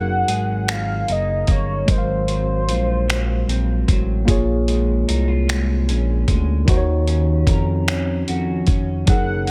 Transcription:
0.00 0.24 F#1 loud
0.00 1.83 F#3 medium
0.00 1.90 F#3 medium
0.00 0.69 A#3 medium
0.00 1.84 D#4 medium
0.00 1.85 G#4 soft
0.00 1.87 A#4 medium
0.00 0.72 F#5 loud
0.28 1.04 G#1 medium
0.28 2.31 G#4 soft
0.28 closed hi-hat medium
0.68 1.48 A#3 medium
0.68 1.14 F5 loud
0.68 finger snap loud
0.68 closed hi-hat medium
1.08 1.44 F#1 medium
1.08 2.68 D#4 medium
1.08 1.53 D#5 medium
1.08 closed hi-hat soft
1.47 1.84 G1 medium
1.47 3.48 A#3 medium
1.47 1.89 C#5 medium
1.47 kick medium
1.47 closed hi-hat soft
1.86 2.70 G#1 loud
1.86 4.27 G#2 medium
1.86 4.23 F#3 medium
1.86 4.23 G#3 medium
1.86 4.24 A#4 medium
1.86 kick loud
1.86 closed hi-hat medium
1.90 4.25 C5 medium
1.90 3.86 C5 medium
1.90 1.96 D#5 soft
1.98 4.29 F5 medium
2.28 3.07 F#3 medium
2.28 closed hi-hat soft
2.68 3.44 A#1 medium
2.68 5.08 F4 medium
2.68 closed hi-hat medium
3.08 3.88 F#3 medium
3.08 finger snap loud
3.08 closed hi-hat medium
3.48 3.84 A#1 medium
3.48 4.36 C4 medium
3.48 closed hi-hat soft
3.88 4.24 A1 medium
3.88 4.36 F#3 medium
3.88 kick medium
3.88 closed hi-hat medium
4.25 5.04 A#1 medium
4.25 6.67 A#2 medium
4.25 6.62 A#3 medium
4.25 6.63 F4 medium
4.25 6.64 G#4 medium
4.25 kick loud
4.25 closed hi-hat medium
4.31 6.65 C#5 medium
4.68 5.47 G#3 medium
4.68 closed hi-hat soft
5.08 5.91 C2 medium
5.08 5.28 D#4 medium
5.08 closed hi-hat medium
5.28 6.76 F4 soft
5.48 6.27 G#3 medium
5.48 finger snap loud
5.48 closed hi-hat medium
5.89 6.25 A#1 loud
5.89 7.08 C#4 medium
5.89 closed hi-hat soft
6.28 6.64 D2 medium
6.28 6.76 G#3 medium
6.28 kick medium
6.28 closed hi-hat soft
6.65 7.44 D#2 loud
6.65 9.02 D#3 medium
6.65 9.50 D#3 medium
6.65 9.03 D#4 medium
6.65 9.04 F#4 medium
6.65 kick loud
6.65 closed hi-hat medium
6.71 6.76 C5 medium
6.77 9.08 C#5 medium
7.07 7.89 C#4 soft
7.07 closed hi-hat soft
7.47 8.23 F2 medium
7.47 9.50 A#4 soft
7.47 kick medium
7.47 closed hi-hat medium
7.88 8.67 C#4 medium
7.88 finger snap loud
7.88 closed hi-hat medium
8.28 8.70 F2 medium
8.28 9.50 F#4 medium
8.28 closed hi-hat soft
8.67 9.04 F1 medium
8.67 9.47 C#4 medium
8.67 kick medium
8.67 closed hi-hat soft
9.06 9.50 F#1 medium
9.06 9.50 F#3 medium
9.06 9.50 D#4 soft
9.06 9.50 G#4 medium
9.06 9.50 F#5 loud
9.06 kick loud
9.06 closed hi-hat medium
9.12 9.50 A#4 medium

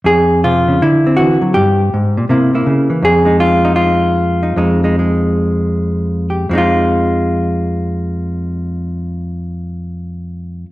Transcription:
0.04 0.80 F2 medium
0.04 0.44 G#4 medium
0.44 0.68 C3 medium
0.44 0.81 F4 medium
0.68 0.81 C#3 medium
0.82 1.54 D3 medium
0.82 1.55 E4 medium
1.07 1.54 C4 soft
1.17 1.41 E3 medium
1.17 1.54 F#4 medium
1.42 1.55 F#3 medium
1.54 1.92 G2 medium
1.54 3.01 G4 medium
1.94 2.16 G#2 medium
2.17 2.29 A#2 medium
2.29 2.66 C3 medium
2.29 2.53 A#3 soft
2.29 2.53 E4 soft
2.55 3.01 A#3 soft
2.55 3.02 E4 soft
2.66 2.89 C#3 medium
2.90 3.02 E3 medium
3.02 4.56 F2 medium
3.02 3.40 G#4 medium
3.25 4.57 G#3 soft
3.25 3.64 D#4 soft
3.40 3.75 F4 medium
3.65 4.16 D#4 medium
3.76 6.29 F4 medium
4.43 4.57 D#4 soft
4.56 6.48 F2 medium
4.56 4.83 G#3 soft
4.56 4.83 D#4 soft
4.84 4.98 G#3 soft
4.84 6.48 D#4 soft
4.99 6.52 G#3 soft
6.30 6.47 G4 soft
6.49 10.64 F2 medium
6.49 10.65 F3 medium
6.49 10.67 G#3 medium
6.55 10.69 D#4 medium
6.55 10.68 F4 medium

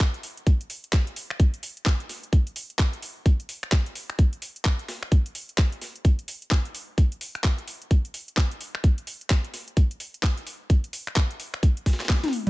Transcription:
0.00 kick loud
0.00 snare loud
0.00 clap loud
0.00 closed hi-hat medium
0.14 closed hi-hat medium
0.23 closed hi-hat medium
0.23 open hi-hat loud
0.37 closed hi-hat soft
0.47 kick loud
0.47 closed hi-hat medium
0.61 closed hi-hat medium
0.70 closed hi-hat medium
0.70 open hi-hat loud
0.84 closed hi-hat soft
0.93 kick loud
0.93 snare loud
0.93 clap loud
0.93 closed hi-hat medium
1.07 closed hi-hat medium
1.16 closed hi-hat medium
1.16 open hi-hat loud
1.30 finger snap medium
1.40 kick loud
1.40 closed hi-hat medium
1.54 closed hi-hat soft
1.63 closed hi-hat medium
1.63 open hi-hat loud
1.77 closed hi-hat soft
1.86 kick loud
1.86 snare loud
1.86 clap loud
1.86 closed hi-hat medium
2.00 closed hi-hat medium
2.09 snare soft
2.09 closed hi-hat medium
2.09 open hi-hat loud
2.23 closed hi-hat soft
2.33 kick loud
2.33 closed hi-hat medium
2.47 closed hi-hat soft
2.56 closed hi-hat medium
2.56 open hi-hat loud
2.70 closed hi-hat soft
2.79 kick loud
2.79 snare loud
2.79 clap loud
2.79 closed hi-hat medium
2.93 closed hi-hat medium
3.02 closed hi-hat medium
3.02 open hi-hat loud
3.26 kick loud
3.26 closed hi-hat medium
3.40 closed hi-hat medium
3.49 closed hi-hat medium
3.49 open hi-hat loud
3.63 finger snap medium
3.63 closed hi-hat soft
3.72 kick loud
3.72 snare loud
3.72 clap loud
3.72 closed hi-hat medium
3.86 closed hi-hat soft
3.95 closed hi-hat medium
3.95 open hi-hat medium
4.10 finger snap medium
4.10 closed hi-hat soft
4.19 kick loud
4.19 closed hi-hat medium
4.33 closed hi-hat soft
4.42 closed hi-hat medium
4.42 open hi-hat loud
4.56 closed hi-hat soft
4.65 kick loud
4.65 clap loud
4.65 closed hi-hat medium
4.79 closed hi-hat soft
4.88 snare loud
4.88 closed hi-hat medium
4.88 open hi-hat loud
5.03 finger snap medium
5.12 kick loud
5.12 closed hi-hat medium
5.26 closed hi-hat medium
5.35 closed hi-hat medium
5.35 open hi-hat loud
5.49 closed hi-hat soft
5.58 kick loud
5.58 snare loud
5.58 clap loud
5.58 closed hi-hat medium
5.72 closed hi-hat soft
5.82 snare soft
5.82 closed hi-hat medium
5.82 open hi-hat medium
5.96 closed hi-hat soft
6.05 kick loud
6.05 closed hi-hat medium
6.19 closed hi-hat soft
6.28 closed hi-hat medium
6.28 open hi-hat loud
6.42 closed hi-hat soft
6.51 kick loud
6.51 snare loud
6.51 clap loud
6.51 closed hi-hat medium
6.65 closed hi-hat medium
6.75 closed hi-hat medium
6.75 open hi-hat medium
6.98 kick loud
6.98 closed hi-hat medium
7.12 closed hi-hat medium
7.21 closed hi-hat medium
7.21 open hi-hat loud
7.35 finger snap medium
7.35 closed hi-hat soft
7.44 kick loud
7.44 snare loud
7.44 clap loud
7.44 closed hi-hat medium
7.58 closed hi-hat medium
7.68 closed hi-hat medium
7.68 open hi-hat medium
7.82 closed hi-hat soft
7.91 kick loud
7.91 closed hi-hat medium
8.05 closed hi-hat medium
8.14 closed hi-hat medium
8.14 open hi-hat loud
8.28 closed hi-hat soft
8.37 kick loud
8.37 snare loud
8.37 clap loud
8.37 closed hi-hat medium
8.51 closed hi-hat medium
8.61 closed hi-hat medium
8.61 open hi-hat medium
8.75 finger snap medium
8.84 kick loud
8.84 closed hi-hat medium
8.98 closed hi-hat medium
9.07 closed hi-hat medium
9.07 open hi-hat loud
9.21 closed hi-hat soft
9.30 kick loud
9.30 snare loud
9.30 clap loud
9.30 closed hi-hat medium
9.44 closed hi-hat medium
9.54 snare soft
9.54 closed hi-hat medium
9.54 open hi-hat medium
9.68 closed hi-hat soft
9.77 kick loud
9.77 closed hi-hat medium
9.91 closed hi-hat medium
10.00 closed hi-hat medium
10.00 open hi-hat loud
10.14 closed hi-hat soft
10.23 kick loud
10.23 snare loud
10.23 clap loud
10.23 closed hi-hat medium
10.37 closed hi-hat medium
10.47 closed hi-hat medium
10.47 open hi-hat medium
10.70 kick loud
10.70 closed hi-hat medium
10.84 closed hi-hat medium
10.93 closed hi-hat medium
10.93 open hi-hat loud
11.07 finger snap medium
11.07 closed hi-hat soft
11.16 kick loud
11.16 snare loud
11.16 clap loud
11.16 closed hi-hat medium
11.31 closed hi-hat medium
11.40 closed hi-hat medium
11.40 open hi-hat medium
11.54 finger snap medium
11.54 closed hi-hat soft
11.63 kick loud
11.63 closed hi-hat medium
11.77 closed hi-hat medium
11.86 kick medium
11.86 snare medium
11.86 closed hi-hat medium
11.86 open hi-hat loud
11.93 snare medium
11.93 closed hi-hat medium
12.00 snare medium
12.00 clap soft
12.00 closed hi-hat medium
12.00 closed hi-hat soft
12.05 snare medium
12.05 closed hi-hat medium
12.09 kick loud
12.09 snare medium
12.09 clap loud
12.09 closed hi-hat medium
12.16 snare medium
12.16 closed hi-hat medium
12.24 snare medium
12.24 closed hi-hat medium
12.24 high tom medium
12.28 snare medium
12.28 closed hi-hat medium
12.33 closed hi-hat medium
12.33 open hi-hat medium

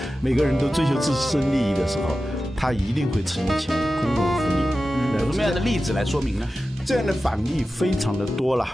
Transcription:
0.03 0.56 C2 medium
0.03 ride soft
0.38 0.73 G2 medium
0.38 0.74 G3 medium
0.38 0.57 A3 medium
0.38 0.58 D4 soft
0.38 0.58 G4 soft
0.38 0.58 B4 medium
0.38 hi-hat pedal medium
0.38 ride medium
0.59 0.72 D2 medium
0.59 ride medium
0.72 1.38 D2 medium
0.72 0.93 E3 medium
0.72 0.94 E4 medium
0.94 1.09 D3 medium
0.94 1.06 B3 medium
0.94 1.11 D4 medium
0.94 1.06 E4 medium
0.94 1.06 A4 medium
0.94 1.06 C5 medium
1.07 1.30 C3 medium
1.07 1.32 C4 medium
1.07 hi-hat pedal soft
1.07 ride medium
1.29 2.66 G2 medium
1.29 2.67 G3 medium
1.41 1.73 D#2 medium
1.41 ride soft
1.75 2.08 D2 medium
1.75 hi-hat pedal medium
1.75 ride medium
1.97 2.29 G3 medium
1.97 2.29 B3 soft
1.97 2.29 C#4 soft
1.97 2.30 F#4 medium
1.97 ride soft
2.10 2.75 B1 medium
2.10 ride soft
2.31 2.43 G3 medium
2.31 2.43 B3 soft
2.31 2.44 C#4 soft
2.31 2.44 A4 medium
2.44 floor tom soft
2.44 hi-hat pedal soft
2.56 floor tom soft
2.67 floor tom medium
2.78 2.98 G#2 medium
2.78 kick medium
2.78 crash medium
3.00 3.12 D#3 medium
3.00 3.12 G#3 medium
3.00 3.12 C#4 medium
3.00 3.12 F#4 medium
3.00 muted upright bass stroke soft
3.13 3.46 F2 medium
3.13 hi-hat pedal soft
3.13 ride medium
3.24 snare soft
3.34 3.47 A#2 medium
3.34 3.48 A#3 medium
3.34 snare soft
3.34 ride soft
3.47 3.81 D#2 medium
3.47 3.57 D#3 medium
3.47 3.58 D#4 medium
3.47 ride medium
3.68 4.05 D#3 medium
3.68 4.07 D#4 medium
3.68 snare medium
3.68 ride medium
3.81 4.15 C#2 medium
3.81 hi-hat pedal medium
4.03 4.19 C#3 medium
4.03 4.19 C#4 medium
4.03 ride soft
4.16 4.49 G#1 medium
4.16 4.39 F3 medium
4.16 4.68 F#3 medium
4.16 4.68 C4 medium
4.16 4.68 F4 medium
4.16 4.40 F4 loud
4.16 4.68 A#4 medium
4.16 ride medium
4.38 4.75 D#3 medium
4.38 4.76 D#4 medium
4.50 4.84 C2 medium
4.50 hi-hat pedal medium
4.50 ride medium
4.71 5.41 C#3 medium
4.71 5.42 C#4 medium
4.71 ride medium
4.85 5.05 C#2 medium
5.05 muted upright bass stroke soft
5.19 5.52 A#1 medium
5.19 hi-hat pedal medium
5.19 ride medium
5.31 snare soft
5.41 5.85 C#3 medium
5.41 5.85 F#3 medium
5.41 5.85 C4 medium
5.41 5.86 F4 medium
5.41 snare soft
5.53 5.87 G#1 medium
5.53 ride medium
5.65 snare soft
5.74 snare soft
5.74 ride soft
5.87 6.21 C2 medium
5.87 6.07 F#3 soft
5.87 6.07 C4 soft
5.87 6.08 F4 soft
5.87 6.08 A#4 medium
5.87 hi-hat pedal medium
5.87 ride medium
6.09 snare soft
6.09 ride soft
6.21 6.55 A#1 medium
6.21 ride medium
6.43 ride soft
6.56 6.89 C2 medium
6.56 hi-hat pedal medium
6.56 ride medium
6.77 ride soft
6.90 7.24 C#2 medium
6.90 7.10 D#3 medium
6.90 7.10 G#3 medium
6.90 7.10 C#4 medium
6.90 7.10 F#4 medium
6.90 ride medium
7.11 snare soft
7.11 ride medium
7.24 7.58 D#2 medium
7.24 hi-hat pedal medium
7.46 snare soft
7.46 ride soft
7.59 7.92 A#2 medium
7.59 ride medium
7.80 8.25 D#3 medium
7.80 8.25 G#3 medium
7.80 8.25 C#4 medium
7.80 8.25 F#4 medium
7.93 8.13 G#2 medium
7.93 hi-hat pedal medium
7.93 ride medium
8.14 muted upright bass stroke soft
8.14 ride soft
8.27 8.39 B2 medium
8.27 8.39 F#3 medium
8.27 8.39 B3 medium
8.27 8.39 E4 medium
8.27 8.39 G#4 medium
8.27 ride medium

